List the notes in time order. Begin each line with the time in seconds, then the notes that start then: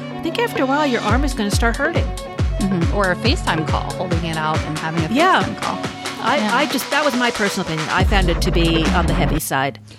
Already playing: D3 B3 C#4
0.02 D5
0.13 F#4
0.23 E5, reverse cymbal
0.34 F#4
0.45 F#5
0.56 F#4, cross-stick
0.66 F#4
0.77 F#5
0.88 F#4
0.98 F#4
1.09 F#2 C#3 A3 C#5, kick, snare, riser
1.20 F#4
1.31 F#4, closed hi-hat
1.42 C#5
1.53 F#4, kick, snare
1.63 F#4
1.74 D5, closed hi-hat
1.85 F#4, cross-stick
1.96 C#5, kick, snare
2.06 F#4
2.17 C#5, closed hi-hat
2.28 F#4
2.39 F#4, kick, snare
2.50 E5
2.60 F#4, closed hi-hat
2.71 F#4, cross-stick
2.82 C#5, kick, snare
2.93 F#4
3.03 F#4, closed hi-hat
3.14 C#5
3.25 F#4, kick, snare
3.36 F#4
3.47 D5, closed hi-hat
3.58 F#4, cross-stick
3.69 C#5, kick, snare
3.79 F#4
3.90 C#5, cross-stick, closed hi-hat
4.01 F#4
4.12 F#4, kick, snare
4.22 E5
4.33 F#4, closed hi-hat
4.44 F#4, cross-stick
4.55 D3 B3 C#4 D5, kick, snare
4.66 F#4
4.76 F#4, snare, closed hi-hat
4.87 D5
4.98 F#4, kick, snare
5.09 F#4
5.20 E5, snare, closed hi-hat
5.30 F#4
5.41 D5, kick, snare
5.52 F#4
5.63 E5, snare, closed hi-hat
5.73 F#4
5.84 F#4, kick, snare
5.95 F#5
6.06 F#4, snare, closed hi-hat
6.17 F#4
6.27 F#5, kick, snare
6.38 B4, snare
6.49 B4, snare, closed hi-hat
6.60 F#5, snare
6.71 B4, kick, snare
6.81 B4, snare
6.92 G5, snare, closed hi-hat
7.03 B4, snare
7.14 E5, kick, snare
7.25 B4, snare
7.35 D5, snare, closed hi-hat
7.46 B4, snare, closed hi-hat
7.68 snare
7.79 snare
7.89 snare
8.00 F#1 F#3 C#4 C#5, kick, crash, sub drop
8.22 closed hi-hat
8.43 G1
8.65 closed hi-hat
8.76 cross-stick
8.86 C#2, snare, clap
9.08 F#1, closed hi-hat
9.30 E1